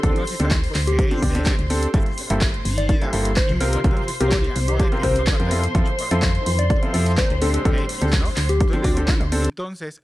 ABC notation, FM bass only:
X:1
M:4/4
L:1/16
Q:1/4=126
K:Dm
V:1 name="FM bass" clef=bass
D,, z2 D,,2 z D,,2 z2 D,,2 z D,,2 z | G,,, z2 G,,,2 z G,,,2 z2 G,,,2 z C,,2 z | C,, z2 C,,2 z C,,2 z2 C,,2 z F,,2 z | F,, z2 F,,2 z F,,2 z2 F,,2 z D,,2 z |
D,, z2 D,,2 z D,,2 z2 D,,2 z D,,2 z |]